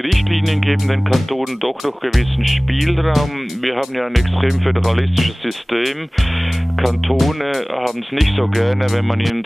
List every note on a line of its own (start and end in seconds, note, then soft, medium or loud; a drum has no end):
0.12 1.21 G2 medium
0.12 kick loud
0.12 closed hi-hat medium
0.46 closed hi-hat medium
0.79 closed hi-hat medium
1.13 snare loud
1.13 closed hi-hat medium
1.47 closed hi-hat medium
1.80 closed hi-hat medium
2.13 3.23 C2 medium
2.13 kick loud
2.13 closed hi-hat medium
2.47 closed hi-hat medium
2.81 closed hi-hat medium
3.15 snare loud
3.15 closed hi-hat medium
3.49 closed hi-hat medium
3.83 closed hi-hat medium
4.16 5.25 F2 medium
4.16 kick loud
4.16 closed hi-hat medium
4.50 closed hi-hat medium
4.84 closed hi-hat medium
5.17 snare medium
5.17 closed hi-hat medium
5.51 closed hi-hat medium
5.85 closed hi-hat medium
6.18 7.27 E2 loud
6.18 kick loud
6.18 closed hi-hat medium
6.52 closed hi-hat medium
6.86 closed hi-hat medium
7.19 snare loud
7.19 closed hi-hat medium
7.54 closed hi-hat medium
7.87 closed hi-hat medium
8.21 9.30 G2 medium
8.21 kick loud
8.21 closed hi-hat medium
8.55 closed hi-hat medium
8.88 closed hi-hat medium
9.25 snare medium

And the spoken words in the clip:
Richtlinien geben den Kantonen doch noch gewissen Spielraum. Wir haben ja ein extrem föderalistisches System. Kantone haben es nicht so gerne, wenn man ihnen